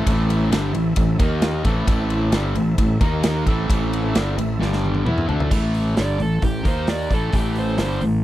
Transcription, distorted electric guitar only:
0.06 0.51 A2 medium
0.06 0.51 E3 loud
0.06 0.51 A3 loud
0.50 0.73 G2 medium
0.50 0.73 D3 medium
0.50 0.74 G3 medium
0.74 0.92 A2 medium
0.74 0.92 E3 medium
0.97 1.15 A2 medium
0.97 1.15 E3 medium
1.19 1.64 D#3 medium
1.19 1.65 A#3 medium
1.19 1.65 D#4 loud
1.64 1.86 A2 medium
1.64 1.87 E3 loud
1.64 1.88 A3 loud
1.88 2.32 A2 loud
1.88 2.33 E3 loud
1.88 2.33 A3 loud
2.32 2.55 G2 medium
2.32 2.55 D3 loud
2.32 2.56 G3 loud
2.56 2.74 A2 medium
2.56 2.74 E3 medium
2.79 2.97 A2 medium
2.79 2.97 E3 medium
3.01 3.46 D#3 medium
3.01 3.46 A#3 medium
3.01 3.47 D#4 medium
3.47 3.68 A2 medium
3.47 3.69 E3 medium
3.47 3.69 A3 medium
3.69 4.14 A2 medium
3.69 4.15 E3 loud
3.69 4.15 A3 loud
4.15 4.37 G2 medium
4.15 4.36 D3 medium
4.15 4.37 G3 loud
4.37 4.55 A2 medium
4.37 4.56 E3 medium
4.60 5.05 G2 medium
4.60 5.05 D3 medium
4.60 5.05 G3 loud
5.05 5.27 E3 medium
5.05 5.28 B3 medium
5.05 5.28 E4 loud
5.27 5.50 D3 medium
5.27 5.51 A3 medium
5.27 5.51 D4 loud
5.51 5.95 A2 medium
5.51 5.96 E3 medium
5.51 5.97 A3 loud
5.95 6.18 G2 medium
5.95 6.19 D3 medium
5.95 6.19 G3 medium
6.19 6.38 A2 medium
6.19 6.38 E3 medium
6.42 6.61 A2 medium
6.42 6.61 E3 medium
6.64 7.10 D#3 medium
6.64 7.10 A#3 medium
6.64 7.10 D#4 medium
7.10 7.32 A2 medium
7.10 7.33 E3 medium
7.10 7.34 A3 medium
7.34 7.79 A2 medium
7.34 7.79 E3 medium
7.34 7.80 A3 loud
7.79 8.01 G2 medium
7.79 8.02 D3 medium
7.79 8.02 G3 medium
8.03 8.21 A2 medium
8.03 8.21 E3 medium

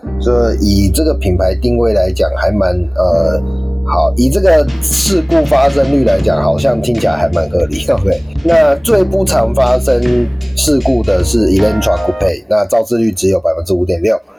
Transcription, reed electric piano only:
0.03 3.08 A#3 medium
0.03 3.08 D4 medium
0.03 3.09 D#4 medium
0.03 3.09 F4 medium
0.08 3.10 G4 medium
3.11 6.15 A#3 medium
3.11 6.16 D4 medium
3.11 6.17 D#4 medium
3.11 6.17 F4 medium
3.16 3.22 G#4 medium
3.22 6.21 A#4 medium
6.18 8.84 A#3 medium
6.18 8.85 C4 medium
6.18 8.86 E4 medium
6.18 8.86 F#4 medium
6.23 6.30 G#4 medium
6.30 8.90 A4 medium
8.88 11.15 A#3 medium
8.88 11.16 D4 medium
8.88 11.17 D#4 medium
8.88 11.17 F4 medium
8.93 11.18 G4 medium
11.20 12.29 A#3 soft
11.20 12.29 C4 soft
11.20 12.29 D#4 soft
11.20 12.29 F4 soft
11.20 11.60 A#4 medium
11.59 11.82 G5 soft
11.59 11.81 A#5 medium
11.83 11.96 D#5 soft
11.83 11.97 G5 medium
11.98 12.20 C5 medium
11.98 12.20 D#5 medium
12.21 12.29 A#4 soft
12.21 12.29 D5 medium

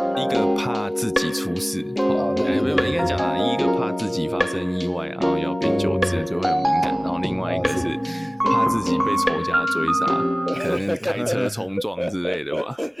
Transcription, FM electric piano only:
0.00 0.36 F3 medium
0.00 0.37 G3 medium
0.00 0.34 C#4 medium
0.00 0.36 F4 medium
0.00 0.36 G4 medium
0.00 0.37 A#4 medium
0.00 0.37 C5 loud
0.00 0.15 C#5 medium
0.00 0.37 D#5 medium
0.00 0.36 F5 medium
0.00 0.15 G5 medium
0.00 0.37 A#5 medium
0.15 0.53 C#5 medium
0.15 0.53 G5 medium
0.33 1.55 G#3 medium
0.33 1.56 C#4 medium
0.33 1.56 F#4 medium
0.33 1.57 A#4 medium
1.96 2.27 G#3 medium
1.96 2.27 C#4 medium
1.96 2.28 F#4 medium
1.96 2.28 C5 loud
2.37 3.28 G#3 medium
2.37 2.44 C4 medium
2.37 3.29 F#4 medium
2.37 2.79 C5 medium
2.44 3.32 C#4 medium
2.99 3.18 F5 medium
2.99 3.18 A#5 medium
3.19 3.38 D#5 medium
3.19 3.38 G#5 medium
3.39 3.67 A#4 medium
3.39 3.78 D#5 medium
3.58 4.80 F#3 medium
3.58 4.80 C#4 medium
3.58 4.81 F4 medium
3.58 3.67 G#4 medium
3.68 4.84 A#4 medium
5.20 5.51 F#3 medium
5.20 5.51 C#4 medium
5.20 5.52 F4 medium
5.20 5.52 A#4 medium
5.61 6.52 F#3 medium
5.61 6.53 C#4 medium
5.61 6.53 F4 medium
5.61 6.54 C#5 medium
6.83 8.04 G#3 medium
6.83 8.04 C4 medium
6.83 8.05 C#4 medium
6.83 8.06 A#4 medium
8.44 8.75 G#3 medium
8.44 8.76 C4 medium
8.44 8.76 C#4 medium
8.44 8.77 A#4 medium
8.85 9.76 G#3 medium
8.85 9.77 C4 medium
8.85 9.77 C#4 medium
8.85 9.78 A#4 medium
10.06 10.78 F3 medium
10.06 10.78 C4 medium
10.06 10.78 C#4 medium
10.06 10.78 G4 medium

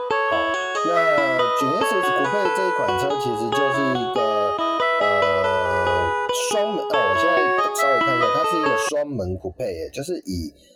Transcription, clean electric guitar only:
0.11 0.32 A4 loud
0.32 0.54 E4 medium
0.54 0.75 F#4 medium
0.75 1.15 G#4 medium
1.18 1.39 E4 medium
1.39 1.60 B4 medium
1.60 1.80 A4 medium
1.81 2.03 A4 loud
2.03 2.24 F#4 medium
2.24 2.45 G#4 medium
2.45 2.86 A4 medium
2.88 3.10 F#4 medium
3.10 3.50 G#4 loud
3.52 3.74 G#4 loud
3.74 3.95 E4 medium
3.95 4.15 F#4 medium
4.16 4.56 G#4 medium
4.59 4.79 E4 medium
4.80 5.01 B4 medium
5.01 5.22 G#4 medium
5.22 5.44 B4 loud
5.44 5.65 A4 medium
5.65 5.85 G#4 medium
5.87 6.27 G#4 medium
6.29 6.51 B4 medium
6.51 6.91 G#4 medium
6.94 7.15 A4 loud
7.15 7.37 E4 medium
7.37 7.58 F#4 medium
7.58 7.98 G#4 medium
8.01 8.22 E4 medium
8.23 8.44 B4 medium
8.44 8.65 A4 medium
8.66 8.87 A4 loud

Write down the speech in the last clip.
好，那 Genesis Coupe 这一款车其实就是一个 呃双门哦，我现在稍微看一下，它是一个双门 Coupe，就是以。